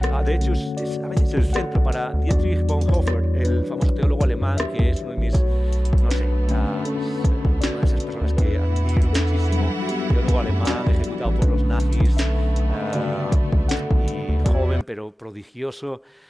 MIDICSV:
0, 0, Header, 1, 5, 480
1, 0, Start_track
1, 0, Key_signature, 2, "minor"
1, 0, Tempo, 759494
1, 1458, Time_signature, 4, 2, 24, 8
1, 9359, End_track
2, 0, Start_track
2, 0, Title_t, "Tine electric piano"
2, 0, Program_c, 0, 4
2, 0, Control_c, 0, 64, 127
2, 0, Note_on_c, 0, 50, 57
2, 0, Note_on_c, 0, 57, 51
2, 0, Note_on_c, 0, 61, 62
2, 0, Note_on_c, 0, 66, 82
2, 0, Note_on_c, 0, 73, 100
2, 7, Note_on_c, 0, 78, 107
2, 21, Note_on_c, 0, 69, 81
2, 230, Note_off_c, 0, 50, 0
2, 232, Note_off_c, 0, 57, 0
2, 233, Note_off_c, 0, 61, 0
2, 254, Note_on_c, 0, 50, 48
2, 257, Note_on_c, 0, 57, 42
2, 259, Note_on_c, 0, 61, 51
2, 472, Note_off_c, 0, 50, 0
2, 473, Note_off_c, 0, 57, 0
2, 474, Note_off_c, 0, 69, 0
2, 475, Note_off_c, 0, 61, 0
2, 487, Note_on_c, 0, 74, 98
2, 500, Note_off_c, 0, 66, 0
2, 500, Note_on_c, 0, 66, 78
2, 507, Note_off_c, 0, 78, 0
2, 947, Note_off_c, 0, 74, 0
2, 954, Note_off_c, 0, 66, 0
2, 967, Note_on_c, 0, 78, 105
2, 981, Note_on_c, 0, 69, 84
2, 1434, Note_off_c, 0, 69, 0
2, 1449, Note_on_c, 0, 74, 108
2, 1454, Note_on_c, 0, 52, 55
2, 1458, Note_on_c, 0, 55, 50
2, 1461, Note_on_c, 0, 62, 60
2, 1463, Note_on_c, 0, 66, 84
2, 1466, Control_c, 0, 64, 0
2, 1467, Note_off_c, 0, 78, 0
2, 1468, Note_off_c, 0, 73, 0
2, 1595, Control_c, 0, 64, 127
2, 1805, Note_off_c, 0, 66, 0
2, 1819, Note_on_c, 0, 73, 96
2, 1833, Note_on_c, 0, 64, 70
2, 1834, Note_off_c, 0, 74, 0
2, 2149, Note_off_c, 0, 73, 0
2, 2156, Note_off_c, 0, 64, 0
2, 2170, Note_on_c, 0, 71, 98
2, 2177, Note_off_c, 0, 62, 0
2, 2184, Note_on_c, 0, 62, 76
2, 2876, Note_off_c, 0, 62, 0
2, 2888, Note_on_c, 0, 76, 100
2, 2903, Note_on_c, 0, 67, 78
2, 2916, Note_off_c, 0, 71, 0
2, 3348, Note_off_c, 0, 76, 0
2, 3351, Note_off_c, 0, 52, 0
2, 3353, Note_off_c, 0, 55, 0
2, 3355, Note_off_c, 0, 67, 0
2, 3369, Note_on_c, 0, 73, 98
2, 3383, Note_on_c, 0, 66, 81
2, 3385, Control_c, 0, 64, 0
2, 3502, Control_c, 0, 64, 127
2, 3835, Note_off_c, 0, 66, 0
2, 3849, Note_on_c, 0, 71, 97
2, 3862, Note_on_c, 0, 62, 73
2, 3868, Note_off_c, 0, 73, 0
2, 4094, Note_on_c, 0, 50, 54
2, 4098, Note_on_c, 0, 57, 52
2, 4102, Note_on_c, 0, 61, 61
2, 4315, Note_off_c, 0, 62, 0
2, 4329, Note_on_c, 0, 69, 89
2, 4336, Note_off_c, 0, 61, 0
2, 4343, Note_on_c, 0, 61, 73
2, 4348, Note_off_c, 0, 71, 0
2, 4791, Note_off_c, 0, 50, 0
2, 4793, Note_off_c, 0, 57, 0
2, 4795, Note_off_c, 0, 61, 0
2, 4808, Note_on_c, 0, 74, 94
2, 4822, Note_on_c, 0, 66, 77
2, 4828, Note_off_c, 0, 69, 0
2, 5275, Note_off_c, 0, 66, 0
2, 5290, Note_on_c, 0, 71, 92
2, 5304, Note_on_c, 0, 62, 75
2, 5306, Control_c, 0, 64, 0
2, 5308, Note_off_c, 0, 74, 0
2, 5429, Control_c, 0, 64, 127
2, 5756, Note_off_c, 0, 62, 0
2, 5769, Note_on_c, 0, 69, 97
2, 5783, Note_on_c, 0, 62, 76
2, 5788, Note_off_c, 0, 71, 0
2, 6014, Note_off_c, 0, 62, 0
2, 6015, Note_on_c, 0, 54, 57
2, 6018, Note_on_c, 0, 55, 50
2, 6022, Note_on_c, 0, 62, 63
2, 6207, Note_on_c, 0, 66, 67
2, 6226, Note_off_c, 0, 69, 0
2, 6249, Note_on_c, 0, 67, 87
2, 6253, Note_off_c, 0, 66, 0
2, 6263, Note_on_c, 0, 59, 68
2, 6343, Note_off_c, 0, 54, 0
2, 6345, Note_off_c, 0, 55, 0
2, 6347, Note_off_c, 0, 62, 0
2, 6708, Note_off_c, 0, 67, 0
2, 6716, Note_off_c, 0, 59, 0
2, 6730, Note_on_c, 0, 74, 96
2, 6744, Note_on_c, 0, 66, 80
2, 7196, Note_off_c, 0, 66, 0
2, 7210, Note_on_c, 0, 71, 96
2, 7215, Note_on_c, 0, 50, 57
2, 7218, Note_on_c, 0, 57, 52
2, 7223, Note_on_c, 0, 61, 62
2, 7224, Note_on_c, 0, 62, 74
2, 7227, Control_c, 0, 64, 0
2, 7228, Note_off_c, 0, 74, 0
2, 7337, Control_c, 0, 64, 127
2, 7676, Note_off_c, 0, 62, 0
2, 7690, Note_on_c, 0, 76, 100
2, 7704, Note_on_c, 0, 69, 81
2, 7708, Note_off_c, 0, 71, 0
2, 7911, Note_off_c, 0, 50, 0
2, 7913, Note_off_c, 0, 57, 0
2, 7915, Note_off_c, 0, 61, 0
2, 8156, Note_off_c, 0, 69, 0
2, 8170, Note_on_c, 0, 74, 100
2, 8177, Note_on_c, 0, 50, 49
2, 8179, Note_on_c, 0, 57, 46
2, 8182, Note_on_c, 0, 49, 58
2, 8185, Note_on_c, 0, 66, 74
2, 8188, Note_off_c, 0, 76, 0
2, 8394, Note_off_c, 0, 50, 0
2, 8395, Note_off_c, 0, 57, 0
2, 8396, Note_off_c, 0, 49, 0
2, 8636, Note_off_c, 0, 66, 0
2, 8649, Note_on_c, 0, 78, 100
2, 8663, Note_on_c, 0, 69, 78
2, 8669, Note_off_c, 0, 74, 0
2, 9108, Note_off_c, 0, 78, 0
2, 9116, Note_off_c, 0, 69, 0
2, 9130, Note_on_c, 0, 74, 98
2, 9144, Note_on_c, 0, 66, 80
2, 9145, Control_c, 0, 64, 0
2, 9252, Control_c, 0, 64, 127
2, 9359, Note_off_c, 0, 66, 0
2, 9359, Note_off_c, 0, 74, 0
2, 9359, End_track
3, 0, Start_track
3, 0, Title_t, "String section"
3, 0, Program_c, 1, 48
3, 3377, Note_on_c, 1, 57, 76
3, 3378, Note_on_c, 1, 59, 72
3, 5278, Note_off_c, 1, 57, 0
3, 5279, Note_off_c, 1, 59, 0
3, 5299, Note_on_c, 1, 52, 80
3, 5299, Note_on_c, 1, 64, 83
3, 5299, Note_on_c, 1, 78, 72
3, 7199, Note_off_c, 1, 52, 0
3, 7199, Note_off_c, 1, 64, 0
3, 7199, Note_off_c, 1, 78, 0
3, 7218, Note_on_c, 1, 57, 77
3, 7219, Note_on_c, 1, 59, 70
3, 9119, Note_off_c, 1, 57, 0
3, 9119, Note_off_c, 1, 59, 0
3, 9138, Note_on_c, 1, 52, 83
3, 9138, Note_on_c, 1, 78, 77
3, 9139, Note_on_c, 1, 64, 88
3, 9359, Note_off_c, 1, 52, 0
3, 9359, Note_off_c, 1, 64, 0
3, 9359, Note_off_c, 1, 78, 0
3, 9359, End_track
4, 0, Start_track
4, 0, Title_t, "Analog synth bass"
4, 0, Program_c, 2, 38
4, 0, Note_on_c, 2, 35, 110
4, 362, Note_off_c, 2, 35, 0
4, 739, Note_on_c, 2, 37, 49
4, 791, Note_off_c, 2, 37, 0
4, 868, Note_on_c, 2, 37, 83
4, 967, Note_off_c, 2, 37, 0
4, 981, Note_on_c, 2, 35, 49
4, 1032, Note_off_c, 2, 35, 0
4, 1109, Note_on_c, 2, 35, 91
4, 1207, Note_off_c, 2, 35, 0
4, 1350, Note_on_c, 2, 38, 86
4, 1448, Note_off_c, 2, 38, 0
4, 1459, Note_on_c, 2, 40, 103
4, 2283, Note_off_c, 2, 40, 0
4, 2659, Note_on_c, 2, 42, 49
4, 2711, Note_off_c, 2, 42, 0
4, 2791, Note_on_c, 2, 42, 87
4, 2888, Note_off_c, 2, 42, 0
4, 2900, Note_on_c, 2, 40, 48
4, 2951, Note_off_c, 2, 40, 0
4, 3029, Note_on_c, 2, 40, 100
4, 3127, Note_off_c, 2, 40, 0
4, 3269, Note_on_c, 2, 33, 89
4, 3367, Note_off_c, 2, 33, 0
4, 3379, Note_on_c, 2, 35, 105
4, 4203, Note_off_c, 2, 35, 0
4, 4580, Note_on_c, 2, 37, 48
4, 4631, Note_off_c, 2, 37, 0
4, 4709, Note_on_c, 2, 37, 87
4, 4807, Note_off_c, 2, 37, 0
4, 4821, Note_on_c, 2, 35, 47
4, 4872, Note_off_c, 2, 35, 0
4, 4949, Note_on_c, 2, 35, 91
4, 5047, Note_off_c, 2, 35, 0
4, 5190, Note_on_c, 2, 38, 85
4, 5288, Note_off_c, 2, 38, 0
4, 5298, Note_on_c, 2, 40, 102
4, 6123, Note_off_c, 2, 40, 0
4, 6500, Note_on_c, 2, 42, 50
4, 6551, Note_off_c, 2, 42, 0
4, 6630, Note_on_c, 2, 42, 82
4, 6728, Note_off_c, 2, 42, 0
4, 6741, Note_on_c, 2, 40, 48
4, 6792, Note_off_c, 2, 40, 0
4, 6869, Note_on_c, 2, 40, 99
4, 6967, Note_off_c, 2, 40, 0
4, 7110, Note_on_c, 2, 33, 82
4, 7208, Note_off_c, 2, 33, 0
4, 7219, Note_on_c, 2, 35, 99
4, 8043, Note_off_c, 2, 35, 0
4, 8421, Note_on_c, 2, 37, 49
4, 8472, Note_off_c, 2, 37, 0
4, 8549, Note_on_c, 2, 37, 90
4, 8647, Note_off_c, 2, 37, 0
4, 8661, Note_on_c, 2, 35, 51
4, 8712, Note_off_c, 2, 35, 0
4, 8790, Note_on_c, 2, 35, 91
4, 8888, Note_off_c, 2, 35, 0
4, 9031, Note_on_c, 2, 38, 86
4, 9128, Note_off_c, 2, 38, 0
4, 9140, Note_on_c, 2, 40, 101
4, 9359, Note_off_c, 2, 40, 0
4, 9359, End_track
5, 0, Start_track
5, 0, Title_t, "Drums"
5, 20, Note_on_c, 9, 42, 60
5, 25, Note_on_c, 9, 37, 98
5, 83, Note_off_c, 9, 42, 0
5, 88, Note_off_c, 9, 37, 0
5, 260, Note_on_c, 9, 42, 55
5, 324, Note_off_c, 9, 42, 0
5, 490, Note_on_c, 9, 42, 57
5, 554, Note_off_c, 9, 42, 0
5, 738, Note_on_c, 9, 36, 97
5, 740, Note_on_c, 9, 42, 76
5, 801, Note_off_c, 9, 36, 0
5, 803, Note_off_c, 9, 42, 0
5, 867, Note_on_c, 9, 36, 73
5, 930, Note_off_c, 9, 36, 0
5, 973, Note_on_c, 9, 42, 71
5, 985, Note_on_c, 9, 37, 110
5, 1036, Note_off_c, 9, 42, 0
5, 1048, Note_off_c, 9, 37, 0
5, 1108, Note_on_c, 9, 36, 92
5, 1171, Note_off_c, 9, 36, 0
5, 1216, Note_on_c, 9, 42, 59
5, 1279, Note_off_c, 9, 42, 0
5, 1457, Note_on_c, 9, 36, 106
5, 1458, Note_on_c, 9, 42, 81
5, 1520, Note_off_c, 9, 36, 0
5, 1521, Note_off_c, 9, 42, 0
5, 1698, Note_on_c, 9, 42, 54
5, 1761, Note_off_c, 9, 42, 0
5, 1778, Note_on_c, 9, 42, 54
5, 1827, Note_on_c, 9, 36, 95
5, 1841, Note_off_c, 9, 42, 0
5, 1858, Note_on_c, 9, 42, 59
5, 1890, Note_off_c, 9, 36, 0
5, 1921, Note_off_c, 9, 42, 0
5, 1938, Note_on_c, 9, 42, 59
5, 1944, Note_on_c, 9, 37, 101
5, 2002, Note_off_c, 9, 42, 0
5, 2007, Note_off_c, 9, 37, 0
5, 2179, Note_on_c, 9, 42, 55
5, 2243, Note_off_c, 9, 42, 0
5, 2410, Note_on_c, 9, 42, 52
5, 2416, Note_on_c, 9, 36, 85
5, 2473, Note_off_c, 9, 42, 0
5, 2479, Note_off_c, 9, 36, 0
5, 2545, Note_on_c, 9, 36, 100
5, 2609, Note_off_c, 9, 36, 0
5, 2658, Note_on_c, 9, 36, 95
5, 2661, Note_on_c, 9, 42, 73
5, 2721, Note_off_c, 9, 36, 0
5, 2724, Note_off_c, 9, 42, 0
5, 2893, Note_on_c, 9, 42, 67
5, 2906, Note_on_c, 9, 37, 110
5, 2957, Note_off_c, 9, 42, 0
5, 2969, Note_off_c, 9, 37, 0
5, 3028, Note_on_c, 9, 36, 98
5, 3091, Note_off_c, 9, 36, 0
5, 3137, Note_on_c, 9, 42, 62
5, 3200, Note_off_c, 9, 42, 0
5, 3377, Note_on_c, 9, 36, 107
5, 3379, Note_on_c, 9, 42, 79
5, 3441, Note_off_c, 9, 36, 0
5, 3442, Note_off_c, 9, 42, 0
5, 3618, Note_on_c, 9, 42, 55
5, 3681, Note_off_c, 9, 42, 0
5, 3698, Note_on_c, 9, 42, 56
5, 3747, Note_on_c, 9, 36, 96
5, 3762, Note_off_c, 9, 42, 0
5, 3778, Note_on_c, 9, 42, 55
5, 3810, Note_off_c, 9, 36, 0
5, 3841, Note_off_c, 9, 42, 0
5, 3858, Note_on_c, 9, 42, 59
5, 3864, Note_on_c, 9, 38, 99
5, 3921, Note_off_c, 9, 42, 0
5, 3927, Note_off_c, 9, 38, 0
5, 4100, Note_on_c, 9, 42, 58
5, 4163, Note_off_c, 9, 42, 0
5, 4331, Note_on_c, 9, 42, 54
5, 4394, Note_off_c, 9, 42, 0
5, 4578, Note_on_c, 9, 36, 99
5, 4581, Note_on_c, 9, 42, 77
5, 4641, Note_off_c, 9, 36, 0
5, 4644, Note_off_c, 9, 42, 0
5, 4707, Note_on_c, 9, 36, 78
5, 4770, Note_off_c, 9, 36, 0
5, 4813, Note_on_c, 9, 42, 67
5, 4826, Note_on_c, 9, 38, 113
5, 4877, Note_off_c, 9, 42, 0
5, 4889, Note_off_c, 9, 38, 0
5, 4948, Note_on_c, 9, 36, 98
5, 5011, Note_off_c, 9, 36, 0
5, 5057, Note_on_c, 9, 42, 62
5, 5120, Note_off_c, 9, 42, 0
5, 5297, Note_on_c, 9, 36, 107
5, 5298, Note_on_c, 9, 42, 78
5, 5360, Note_off_c, 9, 36, 0
5, 5361, Note_off_c, 9, 42, 0
5, 5538, Note_on_c, 9, 42, 57
5, 5601, Note_off_c, 9, 42, 0
5, 5618, Note_on_c, 9, 42, 54
5, 5667, Note_on_c, 9, 36, 92
5, 5681, Note_off_c, 9, 42, 0
5, 5698, Note_on_c, 9, 42, 54
5, 5730, Note_off_c, 9, 36, 0
5, 5762, Note_off_c, 9, 42, 0
5, 5779, Note_on_c, 9, 42, 65
5, 5784, Note_on_c, 9, 38, 101
5, 5842, Note_off_c, 9, 42, 0
5, 5848, Note_off_c, 9, 38, 0
5, 6019, Note_on_c, 9, 42, 57
5, 6082, Note_off_c, 9, 42, 0
5, 6250, Note_on_c, 9, 42, 56
5, 6313, Note_off_c, 9, 42, 0
5, 6385, Note_on_c, 9, 36, 102
5, 6448, Note_off_c, 9, 36, 0
5, 6498, Note_on_c, 9, 36, 96
5, 6500, Note_on_c, 9, 42, 77
5, 6561, Note_off_c, 9, 36, 0
5, 6564, Note_off_c, 9, 42, 0
5, 6733, Note_on_c, 9, 42, 72
5, 6745, Note_on_c, 9, 38, 108
5, 6796, Note_off_c, 9, 42, 0
5, 6808, Note_off_c, 9, 38, 0
5, 6868, Note_on_c, 9, 36, 93
5, 6931, Note_off_c, 9, 36, 0
5, 6976, Note_on_c, 9, 42, 67
5, 7040, Note_off_c, 9, 42, 0
5, 7217, Note_on_c, 9, 36, 109
5, 7218, Note_on_c, 9, 42, 81
5, 7281, Note_off_c, 9, 36, 0
5, 7281, Note_off_c, 9, 42, 0
5, 7457, Note_on_c, 9, 42, 58
5, 7521, Note_off_c, 9, 42, 0
5, 7537, Note_on_c, 9, 42, 57
5, 7587, Note_on_c, 9, 36, 96
5, 7600, Note_off_c, 9, 42, 0
5, 7617, Note_on_c, 9, 42, 57
5, 7650, Note_off_c, 9, 36, 0
5, 7681, Note_off_c, 9, 42, 0
5, 7699, Note_on_c, 9, 42, 62
5, 7704, Note_on_c, 9, 38, 102
5, 7762, Note_off_c, 9, 42, 0
5, 7768, Note_off_c, 9, 38, 0
5, 7939, Note_on_c, 9, 42, 57
5, 8002, Note_off_c, 9, 42, 0
5, 8171, Note_on_c, 9, 42, 59
5, 8234, Note_off_c, 9, 42, 0
5, 8419, Note_on_c, 9, 36, 97
5, 8421, Note_on_c, 9, 42, 77
5, 8482, Note_off_c, 9, 36, 0
5, 8484, Note_off_c, 9, 42, 0
5, 8548, Note_on_c, 9, 36, 83
5, 8611, Note_off_c, 9, 36, 0
5, 8653, Note_on_c, 9, 42, 74
5, 8666, Note_on_c, 9, 38, 116
5, 8717, Note_off_c, 9, 42, 0
5, 8729, Note_off_c, 9, 38, 0
5, 8788, Note_on_c, 9, 36, 96
5, 8852, Note_off_c, 9, 36, 0
5, 8897, Note_on_c, 9, 42, 66
5, 8960, Note_off_c, 9, 42, 0
5, 9137, Note_on_c, 9, 42, 83
5, 9138, Note_on_c, 9, 36, 109
5, 9200, Note_off_c, 9, 42, 0
5, 9201, Note_off_c, 9, 36, 0
5, 9359, End_track
0, 0, End_of_file